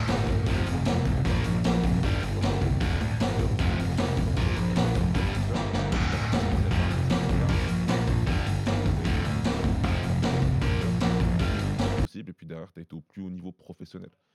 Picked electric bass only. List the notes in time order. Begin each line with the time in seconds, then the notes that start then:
0.09 G1
0.47 F1
0.67 F1
0.86 F1
1.05 D1
1.25 A#1
1.45 A#1
1.65 A#1
1.84 F1
2.03 G1
2.23 G1
2.43 G1
2.62 C2
2.81 D1
3.01 D2
3.21 G1
3.59 F1
3.79 F1
3.98 F1
4.18 D1
4.37 A#1
4.57 A#1
4.76 A#1
4.96 F1
5.15 G1
5.35 G1
5.54 G1
5.74 G1
5.93 D1
6.12 D2
6.32 E1
6.71 F1
6.90 F1
7.10 F1
7.30 A1
7.49 A#1
7.69 A#1
7.88 A#1
8.08 A#1
8.28 G1
8.46 G1
8.66 G1
8.86 E1
9.05 D1
9.24 D2
9.44 D1
9.83 F1
10.03 F1
10.22 F1
10.42 D1
10.62 A#1
10.82 A#1
11.01 A#1
11.20 A1
11.40 G1
11.59 G1
11.79 G1
11.98 G1